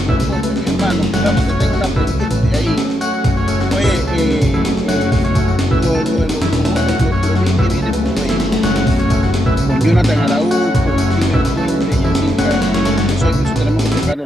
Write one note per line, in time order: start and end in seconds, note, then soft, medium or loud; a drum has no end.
0.00 0.21 F#1 loud
0.00 14.13 F#3 medium
0.00 14.13 A3 medium
0.00 6.98 C#4 medium
0.09 0.21 A3 medium
0.09 0.21 C#4 medium
0.09 0.17 E4 loud
0.09 0.21 F#4 medium
0.09 0.21 B4 loud
0.09 kick medium
0.09 tambourine soft
0.20 0.60 C#2 medium
0.20 snare soft
0.20 closed hi-hat medium
0.20 tambourine medium
0.32 0.40 A3 medium
0.32 tambourine soft
0.43 0.57 A3 medium
0.43 0.57 C#4 medium
0.43 0.57 F#4 medium
0.43 0.57 B4 medium
0.43 closed hi-hat medium
0.43 tambourine soft
0.56 snare medium
0.56 tambourine soft
0.66 1.07 F#1 medium
0.66 snare loud
0.66 closed hi-hat medium
0.66 tambourine medium
0.79 0.87 E3 medium
0.79 1.11 A3 medium
0.79 1.11 C#4 medium
0.79 1.11 F#4 medium
0.79 1.11 A4 medium
0.79 snare loud
0.79 closed hi-hat medium
0.79 tambourine soft
0.90 snare loud
0.90 closed hi-hat medium
0.90 tambourine soft
1.02 snare medium
1.02 closed hi-hat medium
1.02 tambourine soft
1.13 2.09 F#1 medium
1.13 1.58 A3 medium
1.13 1.58 C#4 medium
1.13 1.58 F#4 medium
1.13 1.36 F#4 medium
1.13 1.58 C#5 loud
1.13 snare loud
1.13 closed hi-hat medium
1.13 tambourine medium
1.26 snare loud
1.26 closed hi-hat medium
1.26 tambourine soft
1.37 1.48 F#3 medium
1.37 kick loud
1.37 open hi-hat medium
1.37 tambourine soft
1.49 1.72 C#4 medium
1.49 closed hi-hat soft
1.49 tambourine soft
1.60 1.74 A3 medium
1.60 1.74 C#4 medium
1.60 1.74 F#4 medium
1.60 1.74 A4 medium
1.60 kick loud
1.60 closed hi-hat medium
1.60 tambourine medium
1.73 1.81 F#3 medium
1.73 snare soft
1.73 tambourine soft
1.84 snare loud
1.84 closed hi-hat medium
1.84 tambourine soft
1.96 2.08 A3 medium
1.96 2.08 C#4 medium
1.96 2.04 E4 medium
1.96 2.08 F#4 medium
1.96 2.08 B4 loud
1.96 kick loud
1.96 tambourine soft
2.07 2.23 C#2 medium
2.07 closed hi-hat medium
2.07 tambourine medium
2.20 2.28 A3 medium
2.20 tambourine soft
2.31 2.71 A1 medium
2.31 2.44 A3 medium
2.31 2.44 C#4 medium
2.31 2.44 F#4 medium
2.31 2.44 B4 medium
2.31 closed hi-hat medium
2.31 tambourine soft
2.43 kick medium
2.43 tambourine soft
2.54 snare loud
2.54 closed hi-hat medium
2.54 tambourine medium
2.66 2.74 E3 medium
2.66 2.98 A3 medium
2.66 2.98 C#4 medium
2.66 2.98 F#4 medium
2.66 2.98 A4 medium
2.66 tambourine soft
2.78 snare loud
2.78 closed hi-hat medium
2.78 tambourine soft
2.90 snare soft
2.90 tambourine soft
3.01 3.45 A3 medium
3.01 3.45 C#4 medium
3.01 3.45 F#4 medium
3.01 3.23 F#4 medium
3.01 3.45 C#5 loud
3.01 closed hi-hat medium
3.01 tambourine medium
3.14 tambourine soft
3.24 3.96 F#1 loud
3.24 3.36 F#3 medium
3.24 kick loud
3.24 closed hi-hat medium
3.24 tambourine soft
3.37 3.59 C#4 medium
3.37 tambourine soft
3.48 3.61 A3 medium
3.48 3.61 C#4 medium
3.48 3.61 F#4 medium
3.48 3.61 A4 medium
3.48 closed hi-hat medium
3.48 tambourine medium
3.60 3.68 F#3 medium
3.60 snare soft
3.60 tambourine soft
3.71 snare loud
3.71 closed hi-hat medium
3.71 tambourine soft
3.84 3.96 A3 medium
3.84 3.96 C#4 medium
3.84 3.92 E4 loud
3.84 3.96 F#4 medium
3.84 3.96 B4 loud
3.84 kick loud
3.84 tambourine soft
3.95 4.35 C#2 loud
3.95 snare soft
3.95 closed hi-hat medium
3.95 tambourine medium
4.07 4.15 A3 medium
4.07 tambourine soft
4.18 4.31 A3 medium
4.18 4.31 C#4 medium
4.18 4.31 F#4 medium
4.18 4.31 B4 medium
4.18 closed hi-hat medium
4.18 tambourine soft
4.31 snare medium
4.31 tambourine soft
4.42 4.82 F#1 loud
4.42 kick medium
4.42 closed hi-hat medium
4.42 tambourine medium
4.54 4.62 E3 medium
4.54 4.86 A3 medium
4.54 4.86 C#4 medium
4.54 4.86 F#4 medium
4.54 4.86 A4 medium
4.54 tambourine soft
4.65 snare loud
4.65 closed hi-hat medium
4.65 tambourine soft
4.77 snare medium
4.77 tambourine soft
4.88 5.84 F#1 loud
4.88 5.33 A3 medium
4.88 5.33 C#4 medium
4.88 5.33 F#4 medium
4.88 5.11 F#4 medium
4.88 5.33 C#5 loud
4.88 snare soft
4.88 closed hi-hat medium
4.88 tambourine medium
5.01 closed hi-hat soft
5.01 tambourine soft
5.12 5.23 F#3 medium
5.12 kick loud
5.12 open hi-hat medium
5.12 tambourine soft
5.24 5.47 C#4 medium
5.24 closed hi-hat soft
5.24 tambourine soft
5.35 5.49 A3 medium
5.35 5.49 C#4 medium
5.35 5.49 F#4 medium
5.35 5.49 A4 medium
5.35 kick medium
5.35 closed hi-hat medium
5.35 tambourine medium
5.48 5.56 F#3 medium
5.48 tambourine soft
5.59 snare loud
5.59 closed hi-hat medium
5.59 tambourine soft
5.71 5.83 A3 medium
5.71 5.83 C#4 medium
5.71 5.79 E4 medium
5.71 5.83 F#4 medium
5.71 5.83 B4 loud
5.71 kick medium
5.71 tambourine soft
5.82 5.98 C#2 medium
5.82 closed hi-hat medium
5.82 tambourine medium
5.95 6.02 A3 medium
5.95 tambourine soft
6.05 6.19 A3 medium
6.05 6.19 C#4 medium
6.05 6.19 F#4 medium
6.05 6.19 B4 medium
6.05 closed hi-hat medium
6.05 tambourine soft
6.18 kick medium
6.18 tambourine soft
6.29 snare loud
6.29 closed hi-hat medium
6.29 tambourine medium
6.41 6.49 F#2 loud
6.41 6.49 E3 medium
6.41 snare loud
6.41 closed hi-hat medium
6.41 tambourine soft
6.53 6.93 E1 loud
6.53 snare loud
6.53 closed hi-hat medium
6.53 tambourine soft
6.65 6.74 A3 medium
6.65 6.74 C#4 medium
6.65 6.74 F#4 medium
6.65 6.74 A4 medium
6.65 snare loud
6.65 closed hi-hat medium
6.76 6.89 A3 medium
6.76 6.89 C#4 medium
6.76 6.89 F#4 medium
6.76 6.98 F#4 medium
6.76 6.89 C#5 medium
6.76 snare loud
6.76 closed hi-hat medium
6.76 tambourine medium
6.89 snare loud
6.89 closed hi-hat medium
6.89 tambourine soft
6.99 7.71 F#1 medium
6.99 7.11 F#3 medium
6.99 14.13 E4 medium
6.99 kick loud
6.99 closed hi-hat medium
6.99 tambourine soft
7.12 7.34 C#4 medium
7.12 tambourine soft
7.23 7.36 A3 medium
7.23 7.36 C#4 medium
7.23 7.36 F#4 medium
7.23 7.36 A4 medium
7.23 closed hi-hat medium
7.23 tambourine medium
7.35 7.43 F#3 medium
7.35 snare soft
7.35 tambourine soft
7.46 snare loud
7.46 closed hi-hat medium
7.46 tambourine soft
7.59 7.71 A3 medium
7.59 7.71 C#4 medium
7.59 7.67 E4 medium
7.59 7.71 F#4 medium
7.59 7.71 B4 loud
7.59 kick loud
7.59 tambourine soft
7.70 8.10 C#2 medium
7.70 snare soft
7.70 closed hi-hat medium
7.70 tambourine medium
7.82 7.90 A3 medium
7.82 tambourine soft
7.93 8.07 A3 medium
7.93 8.07 C#4 medium
7.93 8.07 F#4 medium
7.93 8.07 B4 medium
7.93 closed hi-hat medium
7.93 tambourine soft
8.06 snare medium
8.06 tambourine soft
8.17 8.57 F#1 loud
8.17 snare loud
8.17 closed hi-hat medium
8.17 tambourine medium
8.29 8.37 E3 medium
8.29 8.61 A3 medium
8.29 8.61 C#4 medium
8.29 8.61 F#4 medium
8.29 8.61 A4 medium
8.29 snare loud
8.29 closed hi-hat medium
8.40 snare loud
8.40 closed hi-hat medium
8.40 tambourine soft
8.52 snare loud
8.52 closed hi-hat medium
8.52 tambourine soft
8.63 9.59 F#1 medium
8.63 9.08 A3 medium
8.63 9.08 C#4 medium
8.63 9.08 F#4 medium
8.63 8.86 F#4 medium
8.63 9.08 C#5 loud
8.63 snare loud
8.63 closed hi-hat medium
8.63 tambourine medium
8.76 snare loud
8.76 closed hi-hat medium
8.76 tambourine soft
8.87 8.98 F#3 medium
8.87 kick loud
8.87 open hi-hat medium
8.87 tambourine soft
8.99 9.22 C#4 medium
8.99 closed hi-hat soft
8.99 tambourine soft
9.10 9.24 A3 medium
9.10 9.24 C#4 medium
9.10 9.24 F#4 medium
9.10 9.24 A4 medium
9.10 kick loud
9.10 closed hi-hat medium
9.10 tambourine medium
9.23 9.31 F#3 medium
9.23 snare soft
9.23 tambourine soft
9.34 snare loud
9.34 closed hi-hat medium
9.34 tambourine soft
9.46 9.58 A3 medium
9.46 9.58 C#4 medium
9.46 9.54 E4 loud
9.46 9.58 F#4 medium
9.46 9.58 B4 loud
9.46 kick loud
9.46 tambourine soft
9.57 9.73 C#2 medium
9.57 closed hi-hat medium
9.57 tambourine medium
9.69 9.77 A3 medium
9.69 tambourine soft
9.81 10.21 A1 medium
9.81 9.94 A3 medium
9.81 9.94 C#4 medium
9.81 9.94 F#4 medium
9.81 9.94 B4 medium
9.81 closed hi-hat medium
9.81 tambourine soft
9.93 kick medium
9.93 tambourine soft
10.04 snare loud
10.04 closed hi-hat medium
10.04 tambourine medium
10.16 10.24 E3 medium
10.16 10.48 A3 medium
10.16 10.48 C#4 medium
10.16 10.48 F#4 medium
10.16 10.48 A4 medium
10.16 tambourine soft
10.27 snare loud
10.27 closed hi-hat medium
10.27 tambourine soft
10.40 snare soft
10.40 tambourine soft
10.51 10.95 A3 medium
10.51 10.95 C#4 medium
10.51 10.95 F#4 medium
10.51 10.73 F#4 medium
10.51 10.95 C#5 loud
10.51 closed hi-hat medium
10.51 tambourine medium
10.63 tambourine soft
10.74 11.46 F#1 loud
10.74 10.86 F#3 medium
10.74 kick loud
10.74 closed hi-hat medium
10.74 tambourine soft
10.87 11.09 C#4 medium
10.87 tambourine soft
10.98 11.11 A3 medium
10.98 11.11 C#4 medium
10.98 11.11 F#4 medium
10.98 11.11 A4 medium
10.98 closed hi-hat medium
10.98 tambourine medium
11.10 11.18 F#3 medium
11.10 snare soft
11.10 tambourine soft
11.22 snare loud
11.22 closed hi-hat medium
11.22 tambourine soft
11.33 11.46 A3 medium
11.33 11.46 C#4 medium
11.33 11.42 E4 loud
11.33 11.46 F#4 medium
11.33 11.46 B4 loud
11.33 kick medium
11.33 tambourine soft
11.45 11.86 C#2 loud
11.45 snare medium
11.45 closed hi-hat medium
11.45 tambourine medium
11.57 11.65 A3 medium
11.57 tambourine soft
11.68 11.81 A3 medium
11.68 11.81 C#4 medium
11.68 11.81 F#4 medium
11.68 11.81 B4 medium
11.68 closed hi-hat medium
11.68 tambourine soft
11.81 snare medium
11.81 tambourine soft
11.92 12.32 F#1 loud
11.92 kick loud
11.92 closed hi-hat medium
11.92 tambourine medium
12.04 12.12 E3 medium
12.04 12.36 A3 medium
12.04 12.36 C#4 medium
12.04 12.36 F#4 medium
12.04 12.36 A4 medium
12.04 tambourine soft
12.15 snare loud
12.15 closed hi-hat medium
12.15 tambourine soft
12.28 snare medium
12.28 tambourine soft
12.38 13.34 F#1 loud
12.38 12.83 A3 medium
12.38 12.83 C#4 medium
12.38 12.83 F#4 medium
12.38 12.61 F#4 medium
12.38 12.83 C#5 loud
12.38 snare loud
12.38 closed hi-hat medium
12.38 tambourine medium
12.51 snare loud
12.51 closed hi-hat medium
12.62 12.73 F#3 medium
12.62 snare loud
12.62 closed hi-hat medium
12.62 tambourine soft
12.74 12.97 C#4 medium
12.74 snare loud
12.74 closed hi-hat medium
12.85 12.99 A3 medium
12.85 12.99 C#4 medium
12.85 12.99 F#4 medium
12.85 12.99 A4 loud
12.85 snare loud
12.85 closed hi-hat medium
12.85 tambourine medium
12.98 13.06 F#3 medium
12.98 snare loud
12.98 closed hi-hat medium
12.98 tambourine soft
13.09 snare loud
13.09 closed hi-hat medium
13.09 tambourine soft
13.21 13.33 A3 loud
13.21 13.33 C#4 medium
13.21 13.29 E4 medium
13.21 13.33 F#4 medium
13.21 13.33 B4 loud
13.21 kick loud
13.21 tambourine soft
13.32 13.48 C#2 medium
13.32 tambourine medium
13.45 13.53 A3 medium
13.45 tambourine soft
13.55 13.96 A1 medium
13.55 13.69 A3 medium
13.55 13.69 C#4 medium
13.55 13.69 F#4 medium
13.55 13.69 B4 medium
13.55 snare soft
13.55 closed hi-hat medium
13.55 tambourine soft
13.68 tambourine soft
13.79 snare medium
13.79 closed hi-hat medium
13.79 tambourine medium
13.86 snare medium
13.86 closed hi-hat medium
13.91 13.99 E3 medium
13.91 snare medium
13.91 closed hi-hat medium
13.91 tambourine soft
13.97 snare medium
13.97 closed hi-hat medium
14.02 14.13 E1 medium
14.02 closed hi-hat medium
14.02 tambourine soft